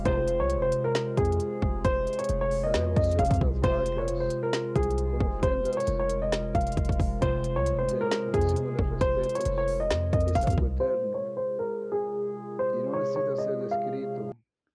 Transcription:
Already playing: C3 G#3
0.05 F1 C3 G#3 F4 G#4 C5, kick, closed hi-hat
0.28 closed hi-hat
0.40 C2 C#5
0.50 closed hi-hat
0.56 F1
0.62 C5
0.72 closed hi-hat
0.84 A#4
0.95 snare, closed hi-hat
1.17 F2 G#4, kick, closed hi-hat
1.25 closed hi-hat
1.32 closed hi-hat
1.40 closed hi-hat
1.62 F1, kick
1.85 F1 C5, kick, closed hi-hat
2.07 closed hi-hat
2.13 closed hi-hat
2.19 C#5, closed hi-hat
2.24 closed hi-hat
2.29 F1, closed hi-hat
2.41 C#5
2.51 open hi-hat
2.64 D#5
2.74 F2, snare, closed hi-hat
2.96 F2 D#5, kick, closed hi-hat
3.04 closed hi-hat
3.11 closed hi-hat
3.19 F1 F5, kick, closed hi-hat
3.25 closed hi-hat
3.31 F2, kick, closed hi-hat
3.34 closed hi-hat
3.36 closed hi-hat
3.41 C2, kick
3.62 F1 C3 G#3 F4 C5, kick, closed hi-hat
3.86 closed hi-hat
3.98 C#5
4.08 closed hi-hat
4.20 C5
4.30 closed hi-hat
4.43 A#4
4.53 snare, closed hi-hat
4.76 C2 G#4, kick, closed hi-hat
4.83 closed hi-hat
4.91 closed hi-hat
4.98 closed hi-hat
5.20 F1, kick
5.43 F1 A#4 C5, kick, closed hi-hat
5.65 closed hi-hat
5.73 closed hi-hat
5.77 C#5, closed hi-hat
5.87 F1, closed hi-hat
5.99 C#5
6.09 closed hi-hat
6.22 D#5
6.32 snare, closed hi-hat
6.55 F1 F5, kick, closed hi-hat
6.61 closed hi-hat
6.67 closed hi-hat
6.72 closed hi-hat
6.77 F1, kick, closed hi-hat
6.85 closed hi-hat
6.89 F1, kick, closed hi-hat
7.00 F1, kick, open hi-hat
7.21 F1 C3 G#3 F4 G#4 C5, kick, closed hi-hat
7.44 closed hi-hat
7.56 C2 C#5
7.66 closed hi-hat
7.73 F1
7.79 C5
7.89 closed hi-hat
8.01 A#4
8.11 snare, closed hi-hat
8.34 F2 G#4, kick, closed hi-hat
8.41 closed hi-hat
8.49 closed hi-hat
8.56 closed hi-hat
8.79 F1, kick
9.01 F1 A#4 C5, kick, closed hi-hat
9.23 closed hi-hat
9.29 closed hi-hat
9.35 C#5, closed hi-hat
9.41 closed hi-hat
9.45 F1, closed hi-hat
9.58 C#5
9.68 open hi-hat
9.80 D#5
9.90 F2, snare, closed hi-hat
10.13 F2 D#5, kick, closed hi-hat
10.20 closed hi-hat
10.28 closed hi-hat
10.35 F1 F5, kick, closed hi-hat
10.41 closed hi-hat
10.47 F2, kick, closed hi-hat
10.50 closed hi-hat
10.52 closed hi-hat
10.58 C2, kick
10.80 C3 G#3 F4 G#4 C5
11.14 C#5
11.37 C5
11.59 A#4
11.92 G#4
12.59 C5
12.93 C#5
13.16 C#5
13.38 D#5
13.71 F5

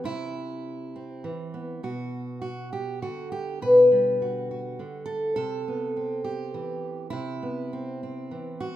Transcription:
0.04 C3 E4
0.96 C4
1.24 E3
1.54 B3
1.83 B2 F#4
2.42 F#4
2.73 G4
3.02 D3 F#4
3.32 G4
3.62 B2 B4
3.91 G3
4.22 F#4
4.51 F#4
4.79 D3
5.06 A4
5.36 C3 A4
5.68 B3
5.96 C4
6.24 G4
6.54 E3
7.10 C3 E4
7.43 B3
7.73 C4
8.03 C4
8.31 E3
8.60 F#4

